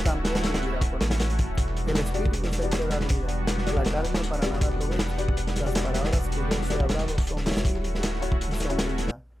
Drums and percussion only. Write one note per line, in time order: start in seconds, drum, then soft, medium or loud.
0.06 kick loud
0.06 snare loud
0.06 closed hi-hat medium
0.06 tambourine medium
0.25 snare loud
0.25 closed hi-hat medium
0.25 tambourine medium
0.35 snare loud
0.35 closed hi-hat medium
0.44 snare loud
0.44 closed hi-hat medium
0.44 tambourine medium
0.54 snare loud
0.54 closed hi-hat medium
0.63 tambourine medium
0.81 kick loud
0.81 closed hi-hat medium
0.81 tambourine medium
1.01 snare loud
1.01 closed hi-hat medium
1.01 tambourine medium
1.10 snare loud
1.10 closed hi-hat medium
1.20 snare loud
1.20 closed hi-hat medium
1.20 tambourine medium
1.30 closed hi-hat medium
1.39 kick loud
1.39 closed hi-hat medium
1.39 tambourine medium
1.58 kick loud
1.58 closed hi-hat medium
1.58 tambourine medium
1.68 snare medium
1.76 closed hi-hat medium
1.76 tambourine medium
1.87 snare soft
1.95 snare loud
1.95 closed hi-hat medium
1.95 tambourine medium
2.05 snare soft
2.14 snare medium
2.14 closed hi-hat medium
2.14 tambourine medium
2.25 kick loud
2.33 closed hi-hat medium
2.33 tambourine medium
2.44 snare soft
2.44 closed hi-hat soft
2.52 snare soft
2.52 closed hi-hat medium
2.52 tambourine medium
2.62 closed hi-hat soft
2.71 snare loud
2.71 closed hi-hat medium
2.71 tambourine medium
2.82 closed hi-hat soft
2.90 snare medium
2.90 closed hi-hat medium
2.90 tambourine medium
3.01 snare soft
3.09 kick loud
3.09 closed hi-hat medium
3.09 open hi-hat medium
3.28 closed hi-hat medium
3.28 tambourine medium
3.47 snare loud
3.47 closed hi-hat medium
3.47 tambourine medium
3.58 snare medium
3.67 snare medium
3.67 closed hi-hat medium
3.67 tambourine medium
3.77 kick medium
3.85 snare loud
3.85 closed hi-hat medium
3.85 tambourine medium
3.95 snare soft
4.05 snare loud
4.05 closed hi-hat medium
4.05 tambourine medium
4.14 snare loud
4.14 closed hi-hat medium
4.23 snare soft
4.23 tambourine loud
4.33 closed hi-hat medium
4.42 snare loud
4.42 closed hi-hat medium
4.42 tambourine medium
4.53 snare soft
4.61 kick loud
4.61 closed hi-hat medium
4.61 tambourine medium
4.72 snare medium
4.80 closed hi-hat medium
4.80 tambourine medium
4.91 snare soft
4.99 snare loud
4.99 closed hi-hat medium
4.99 tambourine medium
5.09 snare soft
5.18 snare medium
5.18 closed hi-hat medium
5.18 tambourine medium
5.28 kick loud
5.37 closed hi-hat loud
5.37 tambourine medium
5.47 snare soft
5.47 closed hi-hat soft
5.56 snare soft
5.56 closed hi-hat medium
5.56 tambourine medium
5.66 closed hi-hat soft
5.75 snare loud
5.75 closed hi-hat loud
5.75 tambourine medium
5.85 closed hi-hat soft
5.94 snare soft
5.94 closed hi-hat medium
5.94 tambourine medium
6.04 snare soft
6.12 kick loud
6.12 closed hi-hat medium
6.12 open hi-hat medium
6.32 closed hi-hat medium
6.32 tambourine medium
6.51 snare loud
6.51 closed hi-hat medium
6.51 tambourine medium
6.61 snare medium
6.70 snare medium
6.70 closed hi-hat medium
6.70 tambourine medium
6.80 kick loud
6.89 snare loud
6.89 closed hi-hat medium
6.89 tambourine medium
6.99 snare soft
6.99 snare loud
6.99 tambourine medium
7.08 snare loud
7.08 closed hi-hat medium
7.08 tambourine medium
7.18 kick medium
7.18 snare loud
7.18 tambourine medium
7.27 closed hi-hat medium
7.27 tambourine medium
7.37 snare soft
7.37 snare medium
7.46 snare medium
7.46 closed hi-hat medium
7.46 tambourine medium
7.51 snare loud
7.51 closed hi-hat medium
7.57 snare loud
7.57 closed hi-hat medium
7.65 kick loud
7.65 closed hi-hat medium
7.65 tambourine medium
7.75 snare medium
7.84 closed hi-hat medium
7.84 tambourine medium
7.95 snare soft
8.03 snare loud
8.03 closed hi-hat medium
8.03 tambourine medium
8.13 snare soft
8.22 snare medium
8.22 closed hi-hat medium
8.22 tambourine medium
8.32 kick loud
8.41 closed hi-hat medium
8.41 tambourine medium
8.51 snare soft
8.51 closed hi-hat soft
8.60 snare soft
8.60 closed hi-hat medium
8.60 tambourine medium
8.70 closed hi-hat soft
8.79 snare loud
8.79 closed hi-hat loud
8.79 tambourine loud
8.89 closed hi-hat soft
8.98 snare soft
8.98 closed hi-hat medium
8.98 tambourine medium
9.08 snare soft